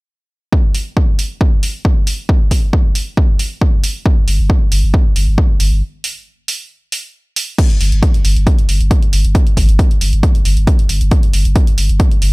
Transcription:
0.53 kick loud
0.75 open hi-hat loud
0.97 kick loud
1.19 open hi-hat loud
1.41 kick loud
1.63 open hi-hat loud
1.85 kick loud
2.07 open hi-hat loud
2.29 kick loud
2.51 kick medium
2.51 open hi-hat loud
2.73 kick loud
2.95 open hi-hat loud
3.17 kick loud
3.39 open hi-hat loud
3.61 kick loud
3.84 open hi-hat loud
4.06 kick loud
4.28 4.39 G1 loud
4.28 open hi-hat loud
4.39 4.50 G1 medium
4.50 kick loud
4.72 4.83 G1 loud
4.72 open hi-hat loud
4.83 4.94 G1 medium
4.94 kick loud
5.16 5.27 G1 loud
5.16 open hi-hat loud
5.28 5.38 G1 medium
5.38 kick loud
5.60 5.71 G1 medium
5.60 open hi-hat loud
5.72 5.82 G1 medium
6.04 open hi-hat loud
6.48 open hi-hat loud
6.92 open hi-hat loud
7.36 open hi-hat loud
7.58 kick loud
7.58 closed hi-hat medium
7.58 crash loud
7.70 closed hi-hat medium
7.81 7.92 G1 loud
7.81 open hi-hat loud
7.92 8.02 G1 medium
7.92 closed hi-hat medium
8.03 kick loud
8.03 closed hi-hat medium
8.14 closed hi-hat medium
8.25 8.36 G1 loud
8.25 open hi-hat loud
8.36 8.47 G1 medium
8.36 closed hi-hat medium
8.47 kick loud
8.47 closed hi-hat medium
8.59 closed hi-hat medium
8.69 8.80 G1 medium
8.69 open hi-hat loud
8.81 8.91 G1 medium
8.81 closed hi-hat medium
8.91 kick loud
8.91 closed hi-hat medium
9.03 closed hi-hat medium
9.13 9.24 G1 loud
9.13 open hi-hat loud
9.25 9.35 G1 medium
9.25 closed hi-hat medium
9.35 kick loud
9.35 closed hi-hat medium
9.47 closed hi-hat medium
9.57 9.68 G1 loud
9.57 kick medium
9.57 open hi-hat loud
9.69 9.79 G1 medium
9.69 closed hi-hat medium
9.79 kick loud
9.79 closed hi-hat medium
9.91 closed hi-hat medium
10.01 10.12 G1 loud
10.01 open hi-hat loud
10.13 10.23 G1 medium
10.13 closed hi-hat medium
10.23 kick loud
10.23 closed hi-hat medium
10.35 closed hi-hat medium
10.45 10.57 G1 loud
10.45 open hi-hat loud
10.57 10.67 G1 medium
10.57 closed hi-hat medium
10.67 kick loud
10.67 closed hi-hat medium
10.79 closed hi-hat medium
10.89 11.01 G1 medium
10.89 open hi-hat loud
11.01 11.11 G1 medium
11.01 closed hi-hat medium
11.11 kick loud
11.11 closed hi-hat medium
11.23 closed hi-hat medium
11.34 11.45 G1 loud
11.34 open hi-hat loud
11.45 11.55 G1 medium
11.45 closed hi-hat medium
11.56 kick loud
11.56 closed hi-hat medium
11.67 closed hi-hat medium
11.78 11.89 G1 loud
11.78 open hi-hat loud
11.89 12.00 G1 medium
11.89 closed hi-hat medium
12.00 kick loud
12.00 closed hi-hat medium
12.11 closed hi-hat medium
12.22 12.32 G1 loud
12.22 open hi-hat loud

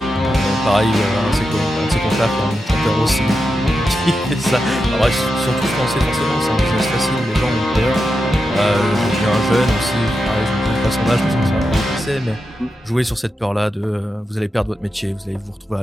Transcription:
0.00 0.30 C2 medium
0.00 0.33 C3 loud
0.00 0.32 C4 medium
0.00 0.32 D#4 medium
0.00 0.32 G4 medium
0.16 mid tom medium
0.25 floor tom medium
0.35 0.89 C2 medium
0.35 0.93 C3 loud
0.35 kick loud
0.35 crash loud
0.35 crash medium
0.74 crash medium
0.93 1.30 A#1 loud
0.93 1.33 A#2 loud
0.93 snare loud
0.93 crash medium
1.32 1.87 D#2 loud
1.32 1.90 D#3 loud
1.32 kick loud
1.32 crash medium
1.51 crash medium
1.92 2.09 F2 medium
1.92 2.10 F3 loud
1.92 kick medium
1.92 crash medium
2.10 2.47 C2 medium
2.10 2.49 C3 loud
2.10 snare loud
2.10 crash medium
2.50 muted fingered electric bass stroke soft
2.50 muted overdriven electric guitar stroke medium
2.50 crash medium
2.69 3.06 D#2 medium
2.69 3.07 D#3 loud
2.69 kick loud
2.69 crash medium
3.09 3.64 C2 loud
3.09 3.66 C3 loud
3.09 kick loud
3.09 crash medium
3.28 snare loud
3.28 crash medium
3.67 3.85 D#2 loud
3.67 3.85 D#3 loud
3.67 kick loud
3.67 crash medium
3.86 4.23 F2 medium
3.86 4.24 F3 loud
3.86 kick loud
3.86 crash medium
4.25 4.43 C2 medium
4.25 4.40 C3 medium
4.25 crash medium
4.44 4.82 C2 medium
4.44 4.83 C3 loud
4.44 snare loud
4.44 crash medium
4.84 5.01 A#2 medium
4.84 5.02 A#3 loud
4.84 kick loud
4.84 crash medium
5.02 5.57 C2 loud
5.02 5.60 C3 loud
5.02 7.34 C4 medium
5.02 7.34 D#4 medium
5.02 7.34 G4 medium
5.02 7.34 C5 medium
5.02 kick loud
5.02 crash medium
5.43 crash medium
5.61 5.98 A#1 medium
5.61 5.99 A#2 loud
5.61 snare loud
5.61 crash medium
6.00 6.55 D#2 loud
6.00 6.58 D#3 loud
6.00 kick loud
6.00 crash medium
6.19 crash medium
6.59 6.76 F2 medium
6.59 6.77 F3 loud
6.59 kick loud
6.59 crash medium
6.77 7.14 C2 loud
6.77 7.16 C3 loud
6.77 snare loud
6.77 crash medium
6.99 snare soft
7.17 muted overdriven electric guitar stroke medium
7.17 muted fingered electric bass stroke soft
7.17 crash medium
7.35 7.72 D#2 loud
7.35 7.74 D#3 loud
7.35 9.66 C4 medium
7.35 9.66 D#4 medium
7.35 9.66 G4 medium
7.35 9.66 C5 medium
7.35 kick loud
7.35 crash medium
7.74 8.30 C2 loud
7.74 8.32 C3 loud
7.74 kick loud
7.74 crash medium
7.94 snare loud
7.94 crash medium
8.33 8.51 D#2 loud
8.33 8.51 D#3 loud
8.33 kick loud
8.33 crash medium
8.52 9.06 A#1 medium
8.52 9.09 A#2 loud
8.52 snare medium
8.73 snare medium
8.94 snare medium
9.03 snare medium
9.10 9.64 C2 medium
9.10 9.65 C3 loud
9.10 snare medium
9.32 snare medium
9.52 snare medium
9.61 snare medium
9.66 11.60 C2 medium
9.66 11.72 C3 medium
9.66 11.75 G3 loud
9.66 11.62 C4 medium
9.66 11.62 D#4 medium
9.66 11.62 G4 medium
9.66 11.62 C5 medium
9.66 kick loud
9.66 crash medium
9.70 11.76 C4 medium
10.08 kick medium
10.08 crash soft
10.17 crash soft
10.26 kick medium
10.26 crash soft
10.46 crash soft
10.66 kick medium
10.66 crash soft
10.75 crash medium
10.85 kick medium
10.85 crash medium
11.06 snare medium
11.24 high tom loud
11.33 mid tom loud
11.42 mid tom loud
11.62 floor tom loud
11.73 11.93 C2 medium
11.73 11.94 C3 loud
11.73 11.95 G3 loud
11.73 11.96 C4 loud
11.73 11.96 C4 medium
11.73 11.95 D#4 medium
11.73 11.95 G4 medium
11.73 11.96 C5 medium
11.73 kick loud
11.73 snare loud
11.73 crash loud

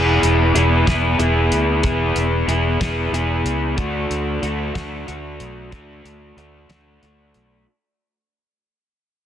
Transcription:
0.00 0.20 E1 medium
0.00 0.54 B3 medium
0.00 0.54 E4 medium
0.00 0.55 G#4 medium
0.22 0.52 E1 medium
0.22 closed hi-hat medium
0.54 0.84 E1 medium
0.54 0.85 B3 medium
0.54 0.86 E4 medium
0.54 0.86 G#4 medium
0.54 closed hi-hat medium
0.86 1.17 B3 medium
0.86 1.18 E4 medium
0.86 1.18 G#4 medium
0.86 kick medium
0.86 snare medium
0.86 closed hi-hat medium
1.19 1.49 E1 medium
1.19 1.82 B3 medium
1.19 1.83 E4 medium
1.19 1.83 G#4 medium
1.19 closed hi-hat medium
1.51 1.81 D2 medium
1.51 closed hi-hat medium
1.83 2.14 E1 medium
1.83 2.46 B3 medium
1.83 2.47 E4 medium
1.83 2.47 G#4 medium
1.83 kick medium
1.83 closed hi-hat medium
2.16 2.45 E1 medium
2.16 closed hi-hat medium
2.47 2.77 E1 medium
2.47 2.79 B3 medium
2.47 2.80 E4 medium
2.47 2.80 G#4 medium
2.47 closed hi-hat medium
2.81 3.11 B3 medium
2.81 3.12 E4 medium
2.81 3.12 G#4 medium
2.81 kick medium
2.81 snare loud
2.81 closed hi-hat medium
3.11 3.42 E1 medium
3.11 3.75 B3 medium
3.11 3.76 E4 medium
3.11 3.76 G#4 medium
3.11 closed hi-hat medium
3.44 3.74 C#2 medium
3.44 closed hi-hat medium
3.77 4.08 D2 medium
3.77 4.42 A3 medium
3.77 4.42 D4 medium
3.77 4.43 F#4 medium
3.77 kick medium
3.77 closed hi-hat medium
4.10 4.40 D2 medium
4.10 closed hi-hat medium
4.42 4.72 D2 medium
4.42 4.73 A3 medium
4.42 4.74 D4 medium
4.42 4.74 F#4 medium
4.42 closed hi-hat medium
4.74 5.06 A3 medium
4.74 5.07 D4 medium
4.74 5.07 F#4 medium
4.74 kick medium
4.74 snare loud
4.74 closed hi-hat medium
5.07 5.37 D2 medium
5.07 5.70 A3 medium
5.07 5.70 D4 medium
5.07 5.71 F#4 medium
5.07 closed hi-hat medium
5.40 5.69 B1 medium
5.40 closed hi-hat soft
5.71 6.36 A3 medium
5.71 6.36 D4 medium
5.71 6.37 F#4 medium
5.71 kick medium
5.71 closed hi-hat medium
6.05 6.34 D2 medium
6.05 closed hi-hat medium
6.36 6.66 D2 medium
6.36 6.68 A3 medium
6.36 6.68 D4 medium
6.36 6.69 F#4 medium
6.36 closed hi-hat medium
6.69 6.99 D2 medium
6.69 7.01 A3 medium
6.69 7.02 D4 medium
6.69 7.02 F#4 medium
6.69 snare medium
6.69 closed hi-hat medium
7.02 7.32 D2 medium
7.02 7.64 A3 medium
7.02 7.65 D4 medium
7.02 7.65 F#4 medium
7.02 closed hi-hat medium
7.34 7.64 B1 medium
7.34 closed hi-hat soft

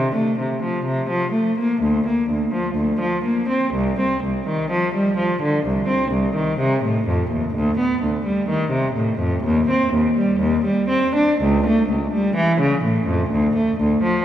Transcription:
0.00 0.13 C3 medium
0.16 0.38 A3 medium
0.39 0.61 C3 soft
0.63 0.85 F3 medium
0.86 1.09 C3 medium
1.10 1.33 F3 medium
1.32 1.56 A3 medium
1.59 1.81 A#3 medium
1.82 2.05 D2 medium
2.08 2.29 A#3 medium
2.31 2.53 D2 soft
2.53 2.76 F3 medium
2.75 2.99 D2 medium
3.01 3.24 F3 medium
3.25 3.48 A#3 medium
3.49 3.73 C4 medium
3.74 3.98 C2 medium
4.00 4.23 C4 medium
4.24 4.47 C2 soft
4.48 4.71 D#3 medium
4.71 4.94 F3 medium
4.95 5.17 G3 medium
5.17 5.40 F3 medium
5.42 5.65 D3 medium
5.67 5.89 C2 medium
5.88 6.11 C4 medium
6.12 6.35 C2 soft
6.36 6.59 D#3 medium
6.60 6.83 C3 medium
6.85 7.07 A2 medium
7.08 7.30 F2 medium
7.31 7.53 D#2 medium
7.55 7.77 D2 medium
7.79 8.01 B3 medium
8.03 8.25 D2 soft
8.26 8.48 G3 medium
8.50 8.72 D#3 medium
8.71 8.94 C3 medium
8.95 9.18 A2 medium
9.19 9.42 F2 medium
9.44 9.67 D#2 medium
9.70 9.92 C4 medium
9.94 10.15 D#2 medium
10.18 10.40 G3 medium
10.40 10.63 D#2 medium
10.66 10.88 G3 medium
10.89 11.13 C4 medium
11.15 11.39 D4 medium
11.42 11.64 C#2 medium
11.67 11.89 A3 medium
11.90 12.12 C#2 soft
12.15 12.36 G3 medium
12.36 12.59 E3 medium
12.61 12.83 C#3 medium
12.84 13.07 A2 medium
13.08 13.30 F2 medium
13.31 13.53 D2 medium
13.57 13.78 A3 medium
13.81 14.02 D2 medium
14.03 14.25 F3 medium

